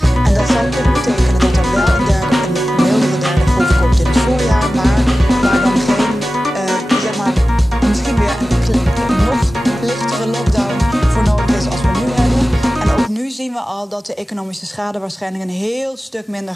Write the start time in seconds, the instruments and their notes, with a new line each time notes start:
0.03 picked electric bass B1, ambient pad D3 B3 F#4 C#5, synth stab D4 F#4 B4 C#5, kick, closed hi-hat
0.16 transistor combo organ B3, closed hi-hat
0.26 flute D5, kick, closed hi-hat, open hi-hat
0.39 transistor combo organ B3, synth stab D4 F#4 B4 C#5, closed hi-hat
0.49 transistor combo organ A#3, flute C#5, snare, clap, closed hi-hat
0.61 snare, closed hi-hat
0.72 synth stab D4 F#4 B4 C#5, flute G#4, closed hi-hat, open hi-hat
0.85 transistor combo organ B3, kick, closed hi-hat
0.95 transistor combo organ D4, synth stab D4 F#4 B4 D5, closed hi-hat
1.08 snare, closed hi-hat
1.18 picked electric bass B1, synth stab D4 F#4 B4 C#5, snare, closed hi-hat, open hi-hat
1.30 closed hi-hat
1.41 snare, clap, closed hi-hat
1.53 synth stab D4 F#4 B4 C#5, kick, closed hi-hat
1.64 picked electric bass F#1, transistor combo organ B3, snare, closed hi-hat, open hi-hat
1.76 transistor combo organ F4, snare, closed hi-hat
1.86 synth stab D4 F#4 B4 C#5, kick, closed hi-hat
1.99 transistor combo organ B3, snare, closed hi-hat
2.10 kick, closed hi-hat, open hi-hat
2.22 transistor combo organ B3, synth stab D4 F#4 B4 C#5, closed hi-hat
2.32 transistor combo organ A#3, snare, clap, closed hi-hat
2.45 closed hi-hat
2.55 synth stab D4 F#4 B4 C#5, closed hi-hat, open hi-hat
2.68 transistor combo organ B3, closed hi-hat
2.78 synth stab D4 F#4 B4 D5, transistor combo organ D4, snare, closed hi-hat
2.84 snare, closed hi-hat
2.90 snare, closed hi-hat
2.96 snare, closed hi-hat
3.01 synth stab D4 F#4 B4 C#5, snare, closed hi-hat, open hi-hat
3.13 snare, closed hi-hat
3.24 clap, closed hi-hat
3.37 synth stab D4 F#4 B4 C#5, kick, closed hi-hat
3.47 transistor combo organ B3, kick, closed hi-hat, open hi-hat
3.59 transistor combo organ F4, snare, closed hi-hat
3.70 picked electric bass B1, synth stab D4 F#4 B4 C#5, ambient pad G#4, kick, closed hi-hat
3.83 transistor combo organ B3, closed hi-hat
3.92 kick, closed hi-hat, open hi-hat
4.05 transistor combo organ B3, synth stab D4 F#4 B4 C#5, closed hi-hat
4.16 transistor combo organ A#3, snare, clap, closed hi-hat
4.28 snare, closed hi-hat
4.39 synth stab D4 F#4 B4 C#5, closed hi-hat, open hi-hat
4.51 transistor combo organ B3, kick, closed hi-hat
4.61 synth stab D4 F#4 B4 D5, transistor combo organ D4, closed hi-hat
4.74 snare, closed hi-hat
4.84 picked electric bass B1, synth stab D4 F#4 B4 C#5, snare, closed hi-hat, open hi-hat
4.97 snare, closed hi-hat
5.07 snare, clap, closed hi-hat
5.20 synth stab D4 F#4 B4 C#5, kick, closed hi-hat
5.29 picked electric bass F#1, transistor combo organ B3, snare, closed hi-hat, open hi-hat
5.43 transistor combo organ F4, snare, closed hi-hat
5.53 synth stab D4 F#4 B4 C#5, snare, closed hi-hat
5.65 transistor combo organ B3, snare, closed hi-hat
5.76 snare, closed hi-hat, open hi-hat
5.88 transistor combo organ B3, synth stab D4 F#4 B4 C#5, snare, closed hi-hat
5.99 transistor combo organ A#3, snare, clap, closed hi-hat
6.11 closed hi-hat
6.21 synth stab D4 F#4 B4 C#5, closed hi-hat, open hi-hat
6.34 transistor combo organ B3, closed hi-hat
6.45 synth stab D4 F#4 B4 D5, transistor combo organ D4, closed hi-hat
6.57 closed hi-hat
6.68 transistor combo organ A#3, synth stab D4 F#4 B4 F#5, closed hi-hat, open hi-hat
6.80 closed hi-hat
6.90 transistor combo organ D4, snare, clap, closed hi-hat
7.03 synth stab D4 F#4 B4 C#5, snare, closed hi-hat
7.13 picked electric bass D2, closed hi-hat, open hi-hat
7.26 transistor combo organ A#3, snare, closed hi-hat
7.36 picked electric bass A#1, ambient pad C#3 G#3 A#3 F4, synth stab F4 G#4 A#4 C#5, kick, closed hi-hat
7.48 transistor combo organ A#3, closed hi-hat
7.59 kick, closed hi-hat
7.71 transistor combo organ A#3, synth stab F4 G#4 A#4 C#5, closed hi-hat
7.82 transistor combo organ G#3, snare, closed hi-hat
7.94 snare, closed hi-hat
8.05 synth stab F4 G#4 A#4 C#5, closed hi-hat
8.17 transistor combo organ A#3, kick, closed hi-hat
8.28 transistor combo organ C#4, synth stab F4 G#4 A#4 D#5, closed hi-hat
8.40 snare, closed hi-hat
8.50 picked electric bass A#1, synth stab F4 G#4 A#4 C#5, snare, closed hi-hat
8.63 closed hi-hat
8.74 snare, closed hi-hat
8.86 synth stab F4 G#4 A#4 C#5, kick, closed hi-hat
8.96 picked electric bass F1, transistor combo organ A#3, snare, closed hi-hat
9.09 transistor combo organ D#4, snare, closed hi-hat
9.19 synth stab F4 G#4 A#4 C#5, kick, closed hi-hat
9.32 transistor combo organ A#3, snare, closed hi-hat
9.42 kick, closed hi-hat
9.55 transistor combo organ A#3, synth stab F4 G#4 A#4 C#5, closed hi-hat
9.65 transistor combo organ G#3, snare, closed hi-hat
9.78 closed hi-hat
9.88 synth stab F4 G#4 A#4 C#5, closed hi-hat
10.00 transistor combo organ A#3, closed hi-hat
10.11 transistor combo organ C#4, synth stab F4 G#4 A#4 D#5, closed hi-hat
10.23 closed hi-hat
10.34 synth stab F4 G#4 A#4 C#5, closed hi-hat
10.46 kick, closed hi-hat
10.57 snare, closed hi-hat
10.69 synth stab F4 G#4 A#4 C#5, snare, closed hi-hat
10.80 transistor combo organ A#3, kick, closed hi-hat
10.92 transistor combo organ D#4, snare, closed hi-hat
11.02 picked electric bass A#1, synth stab F4 G#4 A#4 C#5, kick, closed hi-hat
11.15 transistor combo organ A#3, closed hi-hat
11.26 kick, closed hi-hat
11.38 transistor combo organ A#3, synth stab F4 G#4 A#4 C#5, closed hi-hat
11.48 transistor combo organ G#3, snare, closed hi-hat
11.61 snare, closed hi-hat
11.71 synth stab F4 G#4 A#4 C#5, closed hi-hat
11.84 transistor combo organ A#3, kick, closed hi-hat
11.95 transistor combo organ C#4, synth stab F4 G#4 A#4 D#5, closed hi-hat
12.07 snare, closed hi-hat
12.17 picked electric bass A#1, synth stab F4 G#4 A#4 C#5, snare, closed hi-hat
12.24 snare, closed hi-hat
12.30 snare, closed hi-hat
12.35 snare, closed hi-hat
12.40 snare, closed hi-hat
12.53 synth stab F4 G#4 A#4 C#5, kick, closed hi-hat
12.63 picked electric bass F1, transistor combo organ A#3, snare, closed hi-hat
12.75 transistor combo organ D#4, snare, closed hi-hat
12.86 synth stab F4 G#4 A#4 C#5, kick, closed hi-hat
12.98 transistor combo organ A#3, snare, closed hi-hat